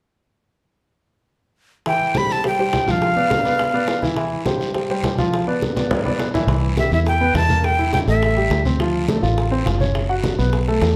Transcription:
1.86 E3 E4 E5 G5, high bongo, high conga, long guiro
2.01 high conga
2.15 G3 G4 C5 B5, high bongo, high conga, short guiro
2.29 A5, high bongo, high conga, short guiro
2.44 G3 G4 C5 G5, high bongo, high conga, long guiro
2.59 G3 G4 C5, high bongo, high conga
2.73 high bongo, low bongo, high conga, short guiro
2.87 F3 F4 F5, high bongo, high conga, short guiro
3.02 high bongo, high conga, long guiro
3.16 B3 B4 D5, high conga
3.31 high bongo, high conga, short guiro
3.45 B3 B4 D5, high bongo, high conga, short guiro
3.59 high bongo, high conga, long guiro
3.73 B3 B4 D5, high bongo, high conga
3.88 high bongo, low bongo, high conga, short guiro
4.02 E3 E4 E5, high bongo, high conga, short guiro
4.16 E3 E4 E5, high bongo, high conga, long guiro
4.32 high conga
4.46 G3 G4 C5, high bongo, high conga, short guiro
4.60 high bongo, high conga, short guiro
4.74 G3 G4 C5, high bongo, high conga, long guiro
4.89 G3 G4 C5, high bongo, high conga
5.03 high bongo, low bongo, high conga, short guiro
5.18 F3 F4 F5, high bongo, high conga, short guiro
5.33 high bongo, high conga, long guiro
5.47 B3 B4 D5, high conga
5.62 high bongo, high conga, short guiro
5.76 B3 B4 D5, high bongo, high conga, short guiro
5.91 high bongo, low conga, long guiro
6.05 B3 B4 D5, high bongo, high conga
6.19 high bongo, low bongo, short guiro
6.34 E3 E4 E5, high bongo, low conga, short guiro
6.47 C2 E3 E4, high bongo, high conga, long guiro
6.64 high conga
6.77 G3 G4 E5, high bongo, high conga, short guiro
6.92 E2 E4 E5, high bongo, high conga, short guiro
7.06 G5, high bongo, high conga, long guiro
7.21 B3 B4, high bongo, high conga
7.34 E2 E4 E5 A5, high bongo, low bongo, high conga, short guiro
7.49 A#3 A#4, high bongo, high conga, short guiro
7.64 G5, high bongo, high conga, long guiro
7.79 E4 E5, high conga
7.93 G5, high bongo, high conga, short guiro
8.07 A1 A3 A4 E5, high bongo, high conga, short guiro
8.22 high bongo, high conga, long guiro
8.37 G3 G4, high bongo, high conga
8.50 D2, high bongo, low bongo, high conga, short guiro
8.65 C4 C5, high bongo, high conga, short guiro
8.79 F3 F4, high bongo, high conga, long guiro
8.94 high conga
9.08 A3 A4, high bongo, high conga, short guiro
9.23 A1 F4 F5, high bongo, high conga, short guiro
9.37 high bongo, high conga, long guiro
9.51 C4 C5, high bongo, high conga
9.66 F#1 F4 F5, high bongo, low bongo, high conga, short guiro
9.80 C#4 C#5, high bongo, high conga, short guiro
9.95 high bongo, high conga, long guiro
10.09 F#4 F#5, high conga
10.24 high bongo, high conga, short guiro
10.38 B1 B3 B4, high bongo, high conga, short guiro
10.53 high bongo, high conga, long guiro
10.67 A3 A4, high bongo, high conga
10.81 E2, high bongo, low bongo, high conga, short guiro

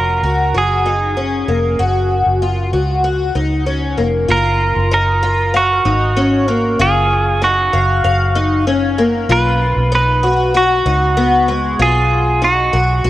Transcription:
Already playing: F1 F4 A#4
0.23 C#2 F#4
0.54 F#1 F#4 G#4
0.85 D#4
1.17 C#4
1.48 F1 A#3
1.79 F#1 F#4
2.26 F#1
2.42 F4
2.73 C#2 F#4
3.04 F#4
3.35 C#2 D#4
3.66 C#4
3.98 F1 A#3
4.29 F#1 F4 A#4
4.76 F#1
4.91 D#4 A#4
5.23 F4
5.54 F#4 F5
5.85 G#1 D#4
6.17 C#4
6.48 A#3
6.79 F#1 F4 G#4
7.42 D#4 F#4
7.73 F#1 F5
8.04 F#1 F5
8.35 D#4
8.67 C#4
8.98 A#3
9.29 B1 F4 B4
9.76 B1
9.92 D#4 B4
10.23 F#4
10.54 F#4
10.86 C#2 D#4
11.17 B3
11.48 G#3
11.79 B1 F4 G#4
12.42 D#4 F#4
12.73 B1 F#4
13.04 B1 F#4

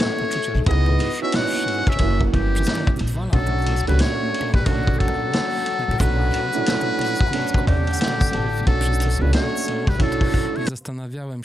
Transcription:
Already playing: A3 B3 C#4 E4 F#4 C#5
0.01 snare
0.32 ride
0.55 B1
0.66 C#2 B3 D#4 E4 G#4 D#5, kick, ride
1.00 ride
1.21 B3 C#4 D#4 E4 F#4 E5
1.32 C#4 F#5, snare, hi-hat pedal, ride
1.68 ride
1.86 C#4 E5, kick, ride
1.99 F#1 F#3 A#3 C#4 E4, kick, ride
2.21 kick
2.32 G1 E3 G4, kick, ride
2.66 snare, hi-hat pedal, ride
2.87 kick
2.99 A#1, ride
3.32 B1 F#3 A3 C#4 D4 F#4 A4, kick, ride
3.66 ride
3.87 C#2 G3 A3 C#4 D4 F#4 B4, ride
3.99 A3 C#5, snare, hi-hat pedal, ride
4.34 ride
4.54 B1 G3 B4, kick, snare
4.66 D3 A3 C#4 D4 F#4, kick, ride
4.87 kick
4.99 F#3 A4, kick, ride
5.33 snare, hi-hat pedal, ride
5.66 ride
5.88 A1
5.99 B1 F#3 A3 C#4 D4 F#4 B4, kick, ride
6.34 ride
6.53 A3 C#4 D4 E4
6.66 snare, hi-hat pedal, ride
7.01 ride
7.21 kick
7.33 A3 C#4 D4 A4, ride
7.54 kick
7.67 E2 D3 G4 D5, kick, ride
7.87 F#5, ride
8.01 F#5, snare, hi-hat pedal, ride
8.21 kick
8.33 A1 A5, ride
8.67 B1 F#3 A3 C#4 D4 F#4 A4, kick, ride
9.00 ride
9.21 C#2 G3 A3 C#4 D4 F4 B4
9.30 A3 F#4, hi-hat pedal, ride
9.34 C#5, snare
9.68 ride
9.87 B1 G3 B4, kick, snare
9.98 F#3 A3 C#4 D4 E4, kick, ride
10.02 A4
10.21 kick
10.34 kick, ride
10.54 A3 C#5

